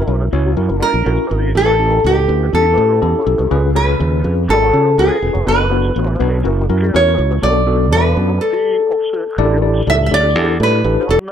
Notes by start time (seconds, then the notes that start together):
Already playing: E4
0.08 B1 C#4 E4 F#4 A#4
0.33 C#2 C#4 E4 F#4 C#5
0.57 F#2 C#4 E4 F#4 A#4
0.69 F#1
0.81 C#4 E4 F#4 A#4
0.94 A#1
1.06 A#1 C#4 E4 F#4 A#4
1.30 G#1 C#4 E4 F#4 A#4
1.55 A1 A2 C#4 E4 G4 A4
1.79 C#4 E4 G4 A4
2.04 C#2 C#4 E4 G4 A4
2.28 D2 C#4 E4 G4 B4
2.53 E2 C#4 E4 G4 A4
2.77 A2 C#4 E4 G4 A4
3.02 E2 C#4 E4 G4 A4
3.26 B1 C#4 E4 G4 A4
3.39 C2
3.51 C#2 C#3 C#4 F4 G#4 B4
3.75 C#4 F4 G#4 B4 C#5
4.00 D#2 C#4 F4 G#4 B4
4.24 F2 C#4 F4 G#4 B4
4.49 G#1 C#4 F4 G#4 A4 A#4
4.73 C#3 C#4 F4 G#4 C#5
4.98 C#2 C#4 F4 G#4 A#4
5.22 E1 C#4 F4 G#4 B4
5.35 F1
5.47 F#1 B3 D4 F#4 B4
5.71 B3 D4 F#4 B4
5.96 A1 B3 D4 F#4 B4
6.19 B1 B3 D4 F#4 B4
6.44 F#1 C#4 E4 F#4 A#4
6.69 F#2 C#4 E4 F#4 A#4
6.94 E2 C#4 E4 F#4 A#4 C#5
7.18 C#2 C#4 E4 F#4 C#5
7.42 B1 B2 B3 D4 F#4 A4 D5
7.66 B3 D4 F#4 A4
7.91 E2 B3 D4 F#4 A4 B4
8.16 F#2 B3 D4 F#4 B4
8.41 A4
9.38 A1 A2 D4 E4 G4 A4 D5
9.62 D4 E4 G4 A4 D5
9.87 C#2 D4 E4 G4 A4 D5 E5
10.06 E5
10.11 D2 D4 E4 G4 A4 D5
10.35 E2 D4 E4 G4 A4 D5
10.60 A2 D4 E4 G4 A4 B4
10.84 A1 D4 E4 G4 A4 B4
11.09 E1 D4 E4 G4 A4 D5